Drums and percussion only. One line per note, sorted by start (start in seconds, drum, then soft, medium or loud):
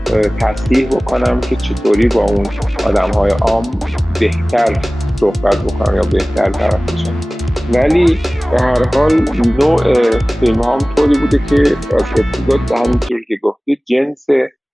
0.06 snare loud
0.06 closed hi-hat medium
0.15 kick medium
0.23 closed hi-hat loud
0.40 kick loud
0.40 closed hi-hat medium
0.57 closed hi-hat medium
0.66 kick loud
0.74 snare loud
0.74 closed hi-hat medium
0.91 closed hi-hat medium
1.00 kick medium
1.08 closed hi-hat medium
1.26 kick loud
1.26 closed hi-hat loud
1.43 snare loud
1.43 closed hi-hat medium
1.60 closed hi-hat loud
1.77 closed hi-hat medium
1.85 snare soft
1.94 closed hi-hat medium
2.02 kick loud
2.11 snare loud
2.11 closed hi-hat medium
2.28 closed hi-hat medium
2.36 kick medium
2.45 closed hi-hat medium
2.62 kick loud
2.62 closed hi-hat medium
2.79 snare loud
2.79 closed hi-hat medium
2.87 kick medium
2.96 closed hi-hat loud
3.13 kick loud
3.13 closed hi-hat medium
3.30 closed hi-hat medium
3.39 kick loud
3.47 snare loud
3.47 closed hi-hat medium
3.64 closed hi-hat medium
3.73 kick medium
3.81 closed hi-hat medium
3.98 kick loud
3.98 closed hi-hat medium
4.15 snare loud
4.15 closed hi-hat medium
4.32 closed hi-hat medium
4.49 closed hi-hat medium
4.58 snare soft
4.66 closed hi-hat medium
4.75 kick loud
4.83 snare loud
4.83 closed hi-hat medium
5.01 closed hi-hat medium
5.09 kick medium
5.18 closed hi-hat medium
5.35 kick loud
5.35 closed hi-hat medium
5.52 snare loud
5.52 closed hi-hat medium
5.60 kick medium
5.69 closed hi-hat medium
5.86 kick loud
5.86 closed hi-hat medium
6.03 closed hi-hat medium
6.11 kick loud
6.20 snare loud
6.20 closed hi-hat medium
6.37 closed hi-hat medium
6.45 kick medium
6.54 closed hi-hat medium
6.71 kick loud
6.71 closed hi-hat medium
6.88 snare loud
6.88 closed hi-hat medium
7.05 closed hi-hat medium
7.22 closed hi-hat medium
7.31 snare soft
7.39 closed hi-hat medium
7.48 kick loud
7.56 snare loud
7.56 closed hi-hat medium
7.73 closed hi-hat medium
7.82 kick medium
7.90 closed hi-hat medium
8.07 kick loud
8.07 closed hi-hat medium
8.24 snare loud
8.24 closed hi-hat medium
8.33 kick medium
8.41 closed hi-hat loud
8.59 kick loud
8.59 closed hi-hat medium
8.76 closed hi-hat medium
8.84 kick loud
8.93 snare loud
8.93 closed hi-hat medium
9.10 closed hi-hat loud
9.18 kick medium
9.27 closed hi-hat medium
9.44 kick loud
9.44 closed hi-hat loud
9.61 snare loud
9.61 closed hi-hat medium
9.78 closed hi-hat loud
9.95 closed hi-hat medium
10.03 snare soft
10.12 closed hi-hat medium
10.20 kick loud
10.29 snare loud
10.29 closed hi-hat medium
10.46 closed hi-hat loud
10.55 kick medium
10.63 closed hi-hat medium
10.80 kick loud
10.80 closed hi-hat medium
10.97 snare loud
10.97 closed hi-hat medium
11.06 kick medium
11.14 closed hi-hat loud
11.31 kick loud
11.31 closed hi-hat medium
11.48 closed hi-hat medium
11.57 kick loud
11.65 snare loud
11.65 closed hi-hat medium
11.82 closed hi-hat medium
11.91 kick medium
11.99 closed hi-hat medium
12.16 kick loud
12.16 closed hi-hat loud
12.34 snare loud
12.34 closed hi-hat medium
12.51 closed hi-hat loud
12.68 closed hi-hat medium
12.76 snare soft
12.85 closed hi-hat medium
12.93 kick loud
13.02 snare loud
13.02 closed hi-hat medium